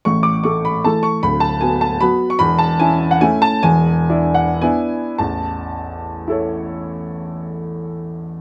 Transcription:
upright piano
0.05 A1 A2 C#6
0.23 D6
0.44 A3 A4 C#6
0.65 B5
0.84 E3 A3 A4 A5
1.03 C#6
1.23 D1 D2 B5
1.40 A5
1.61 B3 F#4 G#5
1.81 A5
2.00 F#3 B3 F#4 B5
2.30 C#6
2.39 E1 E2 B5
2.59 A5
2.80 C#4 E4 G#5
3.11 F#5
3.21 A3 C#4 E4 G#5
3.42 A5
3.63 E1 E2 G#5
4.10 D4 E4
4.35 F#5
4.61 B3 D4 E4 G#5
5.18 A1 E2 A5
6.28 E4 A4
6.32 C#5

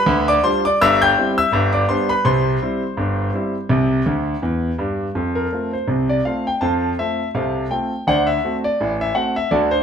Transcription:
grand piano
Already playing: B4 B5
0.06 D2 D3
0.28 D5 D6
0.43 G3 D4 F4 C5 C6
0.65 D5 D6
0.81 G1 G2 E5 E6
1.02 G5 G6
1.18 G3 C4 E4
1.38 E5 E6
1.52 G1 G2
1.73 D5 D6
1.89 G3 B3 D4 C5 C6
2.09 B4 B5
2.25 C2 C3 C5 C6
2.62 G3 C4 E4
2.97 G1 G2
3.33 G3 C4 E4
3.69 C2 C3
4.06 D2 D3
4.42 E2 E3
4.78 G2 G3
5.15 F2 F3
5.35 A#4
5.52 A3 C4 F4
5.73 C5
5.88 C2 C3
6.09 D5
6.25 A3 C4 F4 F5
6.47 G5
6.61 F2 F3 C5 F5 A5
6.99 A3 C4 F4 E5
7.35 C2 C3 A4 C5 F5
7.70 A3 C4 F4 G5
8.07 D2 D3 C5 D5 F#5
8.27 E5
8.45 A3 C4 F#4
8.64 D5
8.81 A1 A2
9.01 E5
9.15 A3 C4 F#4 F#5
9.36 E5
9.51 D2 D3 F#4 A4 D5
9.71 C5

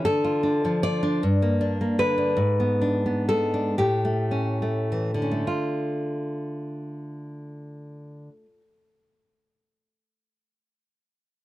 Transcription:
nylon-string guitar
0.05 D3 A4
0.24 F4
0.43 D4
0.65 F3
0.83 F4 D5
1.03 D4
1.23 G2
1.42 A#3
1.61 D4
1.81 A#3
1.99 D3 B4
2.18 D4
2.37 G#2
2.60 B3
2.81 D4
3.06 B3
3.29 G#3 A4
3.54 D4
3.78 A2 G4
4.05 A3
4.31 C#4
4.62 A3
4.92 E3
5.14 D3
5.22 C#4
5.32 A3
5.47 F4

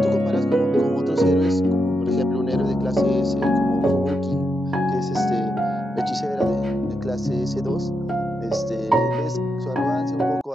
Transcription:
felt piano
Already playing: G#2 C#3 B3 C#4 F4 C#5 D#5 F5
0.33 B3 C#4 F4
0.52 B4
0.74 B3 C#4 F4 G#4
1.17 F#2 C#4 A#4
1.64 F#3 A#3 C#4
2.07 F#3 A#3 C#4
2.53 C#2
2.96 F#3 A#3 C#4 C#5
3.42 F#3 A#3 C#4 G#5
3.84 F#2 G#4 C#5
4.31 C#3
4.73 F#3 G#5
5.15 G#3 F#5
5.57 F5
5.98 F#5
6.40 C#2 F4 C#5
6.83 G#2
7.25 C#3
7.68 F3
8.09 F5
8.51 C#5
8.92 B2 C#5 A#5
9.34 F#3
9.76 C#4 G#5
10.19 F#4 C#5 F#5

